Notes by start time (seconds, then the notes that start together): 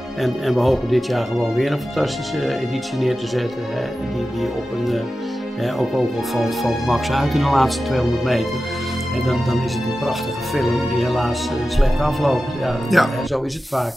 Already playing: F1 F2 G#3 C#4 G#4 D#5
0.00 F4
0.17 C#4
0.36 G#3
0.53 C#4
0.72 F4 C#5
0.91 C#4
1.09 G#3 F5
1.28 C#4
1.45 F4
1.63 C#4
1.81 G#1 G#2 G#3 C4 G#4 F5
1.99 C4
2.18 D#4
2.36 C4
2.54 G#3
2.73 C4
2.90 D#4 D#5
3.09 C4
3.27 G#3 C#5
3.46 C4
3.64 D#4
3.81 C4
3.97 C2 G#3 C5
4.16 C4
4.35 D#4
4.52 C4
4.69 G#3
4.85 C4
5.02 D#4 A#4
5.22 C4
5.38 G#3 C5
5.59 C4
5.78 D#4
5.96 C4
6.15 D#2 A#3 D#4 F#4 A#4 G#5
6.51 C4
6.85 C4 G#4 D#5
7.18 D#5 F#5
7.52 A#3 C4 C5 D#5
7.92 A#3
8.29 F1 F2 A3 A4 C6
8.67 F4
9.00 C4 F4 C5
9.33 A#5
9.70 A3 C4 A4 C5 A5
10.38 F#1 F#2 A#3 F4 A#4 C#5 A#5
11.10 D#2 B3 D#4 F#4 D#5
11.49 G#5
11.85 F1 F2 C4 D#4 F4 C5 A5
12.62 A#1 A#2 A#3 C#4 F4 C#5 A#5